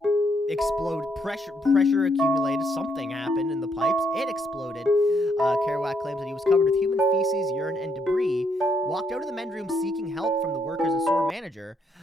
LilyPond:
\new Staff \with { instrumentName = "Celesta" } { \time 3/4 \key cis \minor \tempo 4 = 112 << { r2. | r2. | r2. | \key a \major r2. |
r2. | r2. | r2 r8 <d'' b''>8 | } \\ { gis'4 <e'' b''>2 | cis'4 <e'' cis'''>2 | e'4 <e'' cis'''>2 | gis'4 <e'' b''>2 |
g'4 <cis'' a''>2 | fis'4 <d'' a''>2 | e'4 <cis'' a''>4 <e' b' gis''>4 | } >> }